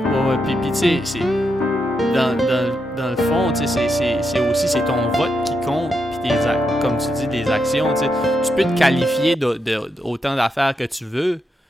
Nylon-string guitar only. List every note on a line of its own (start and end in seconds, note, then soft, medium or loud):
0.00 0.41 A3 medium
0.00 0.40 A4 medium
0.44 0.82 G3 medium
0.44 0.82 G4 medium
0.82 0.95 F3 medium
0.82 0.93 F4 medium
1.21 1.97 G3 medium
1.21 1.80 G4 loud
1.80 2.02 F4 loud
1.99 2.38 A#3 medium
1.99 2.39 A#4 medium
2.39 3.16 C4 medium
2.39 3.18 C5 loud
3.19 3.75 A#3 medium
3.19 3.77 A#4 loud
3.77 4.33 D4 medium
3.77 4.34 D5 loud
4.35 5.11 D4 medium
4.35 5.10 D5 loud
5.14 5.89 F4 medium
5.14 5.88 F5 loud
5.91 6.29 F4 medium
5.91 6.29 F5 loud
6.30 6.67 D4 medium
6.30 6.67 D5 loud
6.68 7.43 D4 medium
6.68 7.42 D5 medium
7.46 8.21 C4 medium
7.46 8.23 C5 loud
8.24 8.61 C4 medium
8.24 8.64 C5 loud
8.62 8.99 F3 medium
8.62 9.02 F4 loud
9.01 9.35 C4 medium
9.01 9.35 C5 loud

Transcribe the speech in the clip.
Ouais, ouais. Puis, puis tu sais, c'est. Dans, dans, dans le fond, tu sais, c'est- aussi c'est ton vote qui compte, puis tes comme tu dis, les actions, tu sais. Tu peux te qualifier de, de- d'autant d'affaires que tu veux,